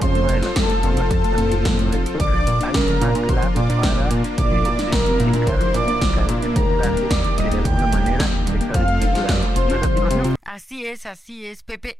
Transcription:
0.01 analog synth bass F2, supersaw synth F3 F4 A4 C5, synth arpeggio sound F3, analog polysynth C5, digital synth lead C6, kick, closed hi-hat
0.15 synth arpeggio sound A3, closed hi-hat
0.29 analog synth bass F1, synth arpeggio sound C4, closed hi-hat
0.42 synth arpeggio sound F4, snare, closed hi-hat
0.56 analog synth bass F2, synth arpeggio sound F3, analog polysynth A4, digital synth lead A5, kick, snare, closed hi-hat
0.70 synth arpeggio sound A3, closed hi-hat
0.83 analog synth bass F1, synth arpeggio sound C4, closed hi-hat
0.97 analog synth bass F1, synth arpeggio sound F4, closed hi-hat
1.11 analog synth bass F2, synth arpeggio sound F3, analog polysynth A4, digital synth lead A5, kick, closed hi-hat
1.24 synth arpeggio sound A3, closed hi-hat
1.38 analog synth bass F1, synth arpeggio sound C4, closed hi-hat
1.51 analog synth bass F1, synth arpeggio sound F4, closed hi-hat
1.65 analog synth bass F2, synth arpeggio sound F3, kick, snare, closed hi-hat
1.79 synth arpeggio sound A3, closed hi-hat
1.92 analog synth bass F1, synth arpeggio sound C4, closed hi-hat
2.06 synth arpeggio sound F4, closed hi-hat
2.20 analog synth bass A#1, synth arpeggio sound D3, supersaw synth A#3 D4 F4, analog polysynth D5, digital synth lead D6, kick, closed hi-hat
2.33 synth arpeggio sound F3
2.47 analog synth bass A#2, synth arpeggio sound A#3, closed hi-hat
2.61 synth arpeggio sound D4, closed hi-hat
2.74 analog synth bass A#1, synth arpeggio sound D3, analog polysynth A#4, digital synth lead A#5, kick, snare, closed hi-hat
2.88 synth arpeggio sound F3, closed hi-hat
3.01 analog synth bass A#2, synth arpeggio sound A#3, closed hi-hat
3.15 analog synth bass A#2, synth arpeggio sound D4, closed hi-hat
3.29 analog synth bass A#1, synth arpeggio sound D3, analog polysynth C5, digital synth lead C6, kick, closed hi-hat
3.42 synth arpeggio sound F3, closed hi-hat
3.56 analog synth bass A#2, synth arpeggio sound A#3, analog polysynth D5, digital synth lead D6, closed hi-hat
3.70 analog synth bass A#2, synth arpeggio sound D4, closed hi-hat
3.83 analog synth bass A#1, synth arpeggio sound D3, kick, snare, closed hi-hat
3.97 synth arpeggio sound F3
4.11 analog synth bass A#2, synth arpeggio sound A#3, closed hi-hat
4.24 synth arpeggio sound D4, closed hi-hat
4.38 analog synth bass A#1, synth arpeggio sound D3, supersaw synth E4, analog polysynth D5, digital synth lead D6, kick, closed hi-hat
4.51 synth arpeggio sound F3
4.65 analog synth bass A#2, synth arpeggio sound A#3, closed hi-hat
4.79 synth arpeggio sound D4, snare, closed hi-hat
4.92 analog synth bass A#1, synth arpeggio sound D3, analog polysynth A#4, digital synth lead A#5, kick, snare, closed hi-hat
5.06 synth arpeggio sound F3, closed hi-hat
5.20 analog synth bass A#2, synth arpeggio sound A#3, closed hi-hat
5.33 analog synth bass A#2, synth arpeggio sound D4, closed hi-hat
5.47 analog synth bass A#1, synth arpeggio sound D3, analog polysynth C5, digital synth lead C6, kick, closed hi-hat
5.61 synth arpeggio sound F3, closed hi-hat
5.74 analog synth bass A#2, synth arpeggio sound A#3, analog polysynth D5, digital synth lead D6, closed hi-hat
5.88 analog synth bass A#2, synth arpeggio sound D4, closed hi-hat
6.01 analog synth bass A#1, synth arpeggio sound D3, kick, snare, closed hi-hat
6.15 synth arpeggio sound F3
6.29 analog synth bass A#2, synth arpeggio sound A#3, closed hi-hat
6.42 synth arpeggio sound D4, closed hi-hat
6.56 analog synth bass D#2, synth arpeggio sound D3, supersaw synth D#3 G4, analog polysynth A#4, digital synth lead A#5, kick, closed hi-hat
6.70 synth arpeggio sound D#3
6.83 analog synth bass D#1, synth arpeggio sound G3, closed hi-hat
6.97 synth arpeggio sound A#3, closed hi-hat
7.10 analog synth bass D#2, synth arpeggio sound D3, analog polysynth D5, digital synth lead D6, kick, snare, closed hi-hat
7.24 synth arpeggio sound D#3, closed hi-hat
7.37 analog synth bass D#1, synth arpeggio sound G3, analog polysynth D#5, digital synth lead D#6, closed hi-hat
7.51 analog synth bass D#1, synth arpeggio sound A#3, closed hi-hat
7.64 analog synth bass D#2, synth arpeggio sound D3, analog polysynth G5, digital synth lead G6, kick, closed hi-hat
7.79 synth arpeggio sound D#3, closed hi-hat
7.92 analog synth bass D#1, synth arpeggio sound G3, closed hi-hat
8.06 analog synth bass D#1, synth arpeggio sound A#3, closed hi-hat
8.20 analog synth bass D#2, synth arpeggio sound D3, kick, snare, closed hi-hat
8.34 synth arpeggio sound D#3
8.47 analog synth bass D#1, synth arpeggio sound G3, closed hi-hat
8.61 synth arpeggio sound A#3, closed hi-hat
8.74 analog synth bass F2, supersaw synth F3 F4 A4 C5, synth arpeggio sound F3, analog polysynth F5, digital synth lead F6, kick, closed hi-hat
8.88 synth arpeggio sound A3, closed hi-hat
9.02 analog synth bass F1, synth arpeggio sound C4, closed hi-hat
9.15 synth arpeggio sound F4, snare, closed hi-hat
9.29 analog synth bass F2, synth arpeggio sound F3, analog polysynth D5, digital synth lead D6, kick, snare, closed hi-hat
9.42 synth arpeggio sound A3, closed hi-hat
9.56 analog synth bass F1, synth arpeggio sound C4, analog polysynth C5, digital synth lead C6, closed hi-hat
9.70 analog synth bass F1, synth arpeggio sound F4, closed hi-hat
9.83 analog synth bass C2, supersaw synth C3 G3, synth arpeggio sound F3, kick, closed hi-hat
9.97 synth arpeggio sound G3, closed hi-hat
10.11 analog synth bass C3, synth arpeggio sound C4, closed hi-hat
10.24 analog synth bass C3, synth arpeggio sound F4, closed hi-hat

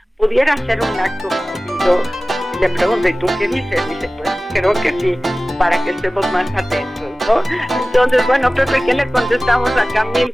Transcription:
0.57 upright bass C2, steel-string acoustic guitar C3
0.81 steel-string acoustic guitar E3 G3 C4 E4, five-string banjo G3 C4 E4, mandolin C4 E4 C5 G5 A5
0.94 steel-string acoustic guitar C4 E4, mandolin F#5
1.06 upright bass G1, steel-string acoustic guitar G2, mandolin G5
1.20 mandolin A5
1.30 steel-string acoustic guitar E3 G3 C4 E4, five-string banjo G3 C4 E4, mandolin C4 E4 C5 G5
1.39 mandolin F5
1.48 mandolin E5
1.55 upright bass G1, steel-string acoustic guitar G2, mandolin F5
1.68 mandolin D5
1.79 steel-string acoustic guitar D3 G3 B3 G4, five-string banjo G3 B3 D4, mandolin B3 G4 D5 E5 G5
1.92 steel-string acoustic guitar B3 G4, mandolin C5
2.04 upright bass D2, steel-string acoustic guitar D3, mandolin B4
2.13 mandolin C5
2.21 mandolin B4
2.28 steel-string acoustic guitar D3 G3 B3 G4, five-string banjo G3 B3 D4, mandolin B3 G4 A4 D5 G5
2.41 steel-string acoustic guitar B3 G4, mandolin B4
2.54 upright bass F1, steel-string acoustic guitar F2, mandolin C5
2.66 mandolin B4
2.77 steel-string acoustic guitar F3 A3 C4 F4, five-string banjo A3 C4 F4, mandolin C4 F4 A4 C5 A5
2.91 mandolin G4
3.03 upright bass C2, steel-string acoustic guitar C3, mandolin A4
3.27 steel-string acoustic guitar F3 A3 C4 F4, five-string banjo A3 C4 F4, mandolin C4 F4 C5 A5
3.52 upright bass G1, steel-string acoustic guitar G2, mandolin G5
3.76 steel-string acoustic guitar D3 G3 B3 G4, five-string banjo G3 B3 D4, mandolin B3 G4 D5 G5
3.88 steel-string acoustic guitar B3 G4, mandolin F5
4.01 upright bass D2, steel-string acoustic guitar D3
4.25 steel-string acoustic guitar D3 G3 B3 G4, five-string banjo G3 B3 D4, mandolin B3 G4 D5 G5
4.38 steel-string acoustic guitar B3 G4
4.50 upright bass F1, steel-string acoustic guitar F2
4.63 mandolin E5
4.74 upright bass A1, steel-string acoustic guitar F3 A3 C4 F4, five-string banjo A3 C4 F4, mandolin C4 F4 C5 F5 A5
4.87 steel-string acoustic guitar C4 F4
4.99 upright bass B1, steel-string acoustic guitar C3
5.24 upright bass C2, steel-string acoustic guitar F3 A3 C4 F4, five-string banjo A3 C4 F4, mandolin C4 F4 C5 A5
5.37 steel-string acoustic guitar C4 F4
5.48 upright bass D2, steel-string acoustic guitar D3, mandolin A5
5.73 steel-string acoustic guitar D3 A3 D4 F#4, mandolin A3 F#4 D5 A5, five-string banjo A3 D4
5.86 mandolin F#5
5.98 upright bass A1, steel-string acoustic guitar A2
6.22 steel-string acoustic guitar D3 A3 D4 F#4, mandolin A3 F#4 D5 A5, five-string banjo A3 D4
6.47 upright bass G1, steel-string acoustic guitar G2
6.59 mandolin F5
6.70 steel-string acoustic guitar D3 G3 B3 G4, five-string banjo G3 B3 D4, mandolin B3 G4 D5 G5 A5
6.96 upright bass D2, steel-string acoustic guitar D3
7.20 steel-string acoustic guitar D3 G3 B3 G4, five-string banjo G3 B3 D4, mandolin B3 G4 D5 A5
7.45 upright bass A1, steel-string acoustic guitar A2, mandolin B5
7.69 steel-string acoustic guitar E3 B3 C4 E4, five-string banjo A3 B3 E4, mandolin B3 E4 C5 A5
7.82 steel-string acoustic guitar B3 E4, mandolin A5
7.94 upright bass E2, steel-string acoustic guitar A2
8.18 steel-string acoustic guitar G2, five-string banjo A3 B3 E4, mandolin B3 E4 C5 A5 B5, resonator guitar played with a steel bar E4
8.43 upright bass F1, steel-string acoustic guitar F2
8.55 resonator guitar played with a steel bar E4, mandolin G5
8.67 steel-string acoustic guitar F3 A3 C4 F4, five-string banjo A3 C4 F4, mandolin C4 F4 C5 A5, resonator guitar played with a steel bar F4
8.79 steel-string acoustic guitar C4 F4
8.91 upright bass C2, steel-string acoustic guitar C3
9.15 steel-string acoustic guitar F3 A3 C4 F4, five-string banjo A3 C4 F4, mandolin C4 F4 C5 A5
9.28 steel-string acoustic guitar C4 F4
9.40 upright bass C2, steel-string acoustic guitar C3, resonator guitar played with a steel bar G4, mandolin C6
9.65 steel-string acoustic guitar E3 G3 C4 E4, five-string banjo G3 C4 E4, mandolin C4 E4 C5 G5
9.77 steel-string acoustic guitar C4 E4, resonator guitar played with a steel bar G4, mandolin B5
9.90 upright bass G2, steel-string acoustic guitar D3
10.14 steel-string acoustic guitar E3, five-string banjo G3 C4 E4, mandolin C4 E4 C5 G5 C6, resonator guitar played with a steel bar G4

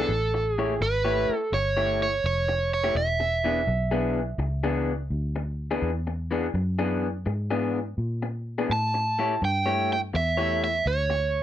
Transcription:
Already playing: overdriven electric guitar A4
0.09 fingered electric bass A1
0.34 muted clean electric guitar stroke
0.52 overdriven electric guitar G#4
0.58 clean electric guitar A3 E4 G4 C#5
0.81 fingered electric bass G#1, overdriven electric guitar B4, muted clean electric guitar stroke
1.05 clean electric guitar A3 E4 G4 C#5
1.29 muted fingered electric bass stroke
1.36 overdriven electric guitar A4
1.52 fingered electric bass G1, overdriven electric guitar C#5, muted clean electric guitar stroke
1.77 clean electric guitar A3 E4 G4 C#5
2.03 overdriven electric guitar C#5
2.24 fingered electric bass F1, overdriven electric guitar C#5
2.48 muted clean electric guitar stroke
2.74 overdriven electric guitar C#5
2.84 clean electric guitar A3 E4 G4 C#5
2.95 fingered electric bass E1, overdriven electric guitar E5
3.20 muted clean electric guitar stroke
3.44 clean electric guitar E3 B3 D4 G#4
3.67 fingered electric bass B1, muted clean electric guitar stroke
3.91 clean electric guitar E3 B3 D4 G#4
4.38 fingered electric bass C#2, muted clean electric guitar stroke
4.64 clean electric guitar E3 B3 D4 G#4
5.10 fingered electric bass D2
5.36 muted clean electric guitar stroke
5.71 clean electric guitar E3 B3 D4 G#4
5.82 fingered electric bass E2
6.07 muted clean electric guitar stroke
6.31 clean electric guitar E3 B3 D4 G#4
6.54 fingered electric bass F#2, muted clean electric guitar stroke
6.79 clean electric guitar E3 B3 D4 G#4
7.26 fingered electric bass G#2, muted clean electric guitar stroke
7.51 clean electric guitar E3 B3 D4 G#4
7.98 fingered electric bass A#2
8.22 muted clean electric guitar stroke
8.58 clean electric guitar E3 B3 D4 G#4
8.70 fingered electric bass A2, overdriven electric guitar A5
8.94 muted clean electric guitar stroke
9.19 clean electric guitar A3 E4 G4 C#5
9.42 fingered electric bass G2, overdriven electric guitar G5, muted clean electric guitar stroke
9.66 clean electric guitar A3 E4 G4 C#5
9.93 overdriven electric guitar G5
10.13 fingered electric bass E2, overdriven electric guitar E5, muted clean electric guitar stroke
10.37 clean electric guitar A3 E4 G4 C#5
10.64 overdriven electric guitar E5
10.86 fingered electric bass D2, overdriven electric guitar C#5
11.10 muted clean electric guitar stroke

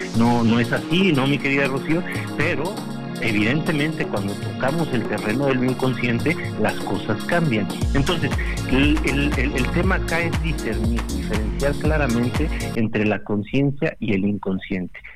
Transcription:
Already playing: ambient pad C#3 G#3 A#3 F4, tonewheel organ C#4 F4 G#4 A#4, downlifter
0.00 marimba F3
0.14 mid tom, tambourine, low bongo
0.25 marimba F4, tambourine
0.39 mid tom, tambourine
0.51 marimba C#4
0.64 tambourine
0.75 marimba D#4, tambourine, low bongo
0.91 tambourine
1.01 marimba G#3, high bongo
1.14 tambourine, low bongo
1.26 marimba A#3, tambourine
1.40 tambourine, low bongo
1.51 marimba F3
1.65 tambourine, high bongo
1.77 marimba F4, tambourine
1.90 tambourine
2.02 marimba C#4
2.15 mid tom, tambourine, low bongo
2.27 marimba D#4, tambourine
2.40 mid tom, tambourine
2.52 marimba G#3
2.65 tambourine
2.77 marimba A#3, tambourine, low bongo
2.90 tambourine
3.03 marimba F3
3.15 tambourine
3.27 marimba F4, tambourine
3.41 tambourine, low bongo
3.53 marimba C#4
3.66 tambourine, low bongo
3.78 tonewheel organ C#4 F4 G#4 A#4, marimba D#4, tambourine
3.92 tambourine
4.03 marimba G#3, high bongo
4.17 mid tom, tambourine, low bongo
4.28 marimba A#3, tambourine
4.42 mid tom, tambourine
4.54 marimba F3
4.68 tambourine
4.78 marimba F4, tambourine, low bongo
4.93 tambourine
5.04 marimba C#4, high bongo
5.18 tambourine, low bongo
5.29 marimba D#4, tambourine
5.42 tambourine, low bongo
5.55 marimba G#3
5.68 tambourine, high bongo
5.79 marimba A#3, tambourine
5.93 tambourine
6.05 marimba F3
6.18 mid tom, tambourine, low bongo
6.30 marimba F4, tambourine
6.44 mid tom, tambourine
6.55 marimba C#4
6.69 tambourine
6.80 marimba D#4, tambourine, low bongo
6.94 tambourine
7.06 marimba G#3
7.20 tambourine
7.31 marimba A#3, tambourine
7.44 tambourine, low bongo
7.56 marimba F3
7.70 tambourine, low bongo
7.81 detuned saw bass A#1, ambient pad C#3 G#3 A#3 F4, marimba A#3, tonewheel organ C#4 F4 G#4 A#4, kick, tambourine, crash
7.95 mid tom
8.07 marimba F3, open hi-hat, tambourine
8.20 mid tom, tambourine
8.32 marimba F4, kick, clap, tambourine
8.46 tambourine
8.57 marimba C#4, tonewheel organ C#4 F4 G#4 A#4, mid tom, open hi-hat, tambourine
8.70 detuned saw bass A#1, tambourine
8.82 marimba D#4, kick, tambourine
8.96 detuned saw bass A#1, clap, tambourine
9.07 detuned saw bass A#1, marimba G#3, open hi-hat, tambourine
9.21 tambourine
9.32 marimba A#3, kick, clap, tambourine
9.58 detuned saw bass G#1, marimba F3, open hi-hat, tambourine
9.72 detuned saw bass A#1, tambourine
9.83 tonewheel organ C#4 F4 G#4 A#4, marimba F4, kick, tambourine
9.97 mid tom
10.08 marimba C#4, open hi-hat, tambourine
10.21 mid tom, tambourine
10.33 marimba D#4, kick, clap, tambourine
10.47 tambourine
10.58 marimba G#3, tonewheel organ C#4 F4 G#4 A#4, open hi-hat, tambourine
10.72 detuned saw bass A#1, tambourine
10.84 marimba A#3, kick, tambourine
10.97 clap, tambourine
11.09 detuned saw bass C#2, marimba F3, open hi-hat, tambourine
11.23 detuned saw bass F1, tambourine
11.34 marimba F4, kick, clap, tambourine
11.60 detuned saw bass A#1, marimba C#4, open hi-hat, tambourine
11.73 tambourine
11.85 detuned saw bass A#1, tonewheel organ C#4 F4 G#4 A#4, marimba D#4, ambient pad D#4, kick, tambourine
11.98 mid tom
12.09 marimba G#3, open hi-hat, tambourine
12.23 mid tom, tambourine
12.35 marimba A#3, kick, clap, tambourine
12.49 tambourine
12.60 marimba F3, tonewheel organ C#4 F4 G#4 A#4, mid tom, open hi-hat, tambourine

